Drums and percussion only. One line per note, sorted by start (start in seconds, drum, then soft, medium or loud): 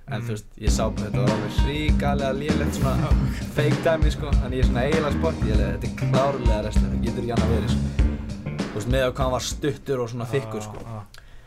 0.67 kick loud
0.67 closed hi-hat loud
0.67 tambourine medium
0.67 muted conga soft
0.67 low conga medium
0.97 closed hi-hat medium
0.97 tambourine medium
0.97 muted conga soft
0.97 high conga medium
1.28 snare loud
1.28 clap medium
1.28 closed hi-hat medium
1.28 tambourine loud
1.28 muted conga soft
1.58 kick loud
1.58 closed hi-hat medium
1.58 tambourine medium
1.58 muted conga soft
1.58 high conga medium
1.58 low conga medium
1.75 tambourine soft
1.88 kick loud
1.88 closed hi-hat loud
1.88 tambourine medium
1.88 muted conga soft
1.88 high conga medium
2.19 closed hi-hat medium
2.19 tambourine medium
2.19 muted conga soft
2.19 high conga medium
2.35 tambourine soft
2.50 snare loud
2.50 clap medium
2.50 closed hi-hat loud
2.50 tambourine medium
2.50 high conga medium
2.67 high conga medium
2.80 open hi-hat medium
2.80 tambourine medium
2.80 muted conga soft
2.80 low conga medium
2.96 tambourine soft
3.10 kick loud
3.10 closed hi-hat loud
3.10 tambourine medium
3.10 muted conga soft
3.10 low conga medium
3.41 closed hi-hat medium
3.41 tambourine medium
3.41 high conga medium
3.72 snare loud
3.72 clap medium
3.72 closed hi-hat medium
3.72 tambourine medium
3.72 muted conga soft
3.88 tambourine soft
4.02 kick loud
4.02 closed hi-hat medium
4.02 tambourine medium
4.02 muted conga soft
4.02 high conga medium
4.02 low conga medium
4.31 kick loud
4.31 closed hi-hat loud
4.31 tambourine medium
4.31 high conga medium
4.63 kick medium
4.63 closed hi-hat medium
4.63 tambourine medium
4.63 muted conga soft
4.63 high conga medium
4.79 tambourine soft
4.93 snare loud
4.93 clap loud
4.93 closed hi-hat medium
4.93 tambourine medium
4.93 muted conga soft
4.93 high conga medium
5.11 high conga medium
5.24 open hi-hat medium
5.24 tambourine medium
5.24 muted conga soft
5.24 low conga medium
5.54 kick loud
5.54 closed hi-hat loud
5.54 tambourine medium
5.54 muted conga soft
5.54 low conga medium
5.84 closed hi-hat medium
5.84 tambourine medium
5.84 muted conga soft
5.84 high conga medium
6.15 snare loud
6.15 clap medium
6.15 closed hi-hat medium
6.15 tambourine loud
6.15 muted conga soft
6.32 tambourine soft
6.46 kick medium
6.46 closed hi-hat medium
6.46 tambourine medium
6.46 muted conga soft
6.46 high conga medium
6.46 low conga medium
6.63 tambourine soft
6.75 kick loud
6.75 closed hi-hat medium
6.75 tambourine medium
6.75 muted conga soft
6.75 high conga medium
7.06 closed hi-hat medium
7.06 tambourine medium
7.06 high conga medium
7.24 tambourine soft
7.37 snare loud
7.37 clap medium
7.37 closed hi-hat loud
7.37 tambourine medium
7.37 muted conga soft
7.37 high conga medium
7.55 high conga medium
7.68 open hi-hat medium
7.68 tambourine medium
7.68 muted conga soft
7.68 low conga medium
7.98 kick loud
7.98 closed hi-hat loud
7.98 tambourine medium
7.98 low conga medium
8.29 closed hi-hat medium
8.29 tambourine medium
8.29 muted conga soft
8.29 high conga medium
8.59 snare loud
8.59 clap medium
8.59 closed hi-hat loud
8.59 tambourine medium
8.59 muted conga soft
8.90 kick loud
8.90 closed hi-hat medium
8.90 tambourine medium
8.90 muted conga soft
8.90 high conga medium
8.90 low conga medium
9.20 kick loud
9.20 closed hi-hat medium
9.20 tambourine medium
9.20 high conga medium
9.51 kick loud
9.51 closed hi-hat medium
9.51 tambourine medium
9.51 muted conga soft
9.51 high conga medium
9.68 tambourine soft
9.82 snare medium
9.82 tambourine medium
9.82 high conga medium
10.00 high conga medium
10.13 snare medium
10.13 tambourine medium
10.13 muted conga soft
10.13 low conga medium
10.29 snare medium
10.29 tambourine soft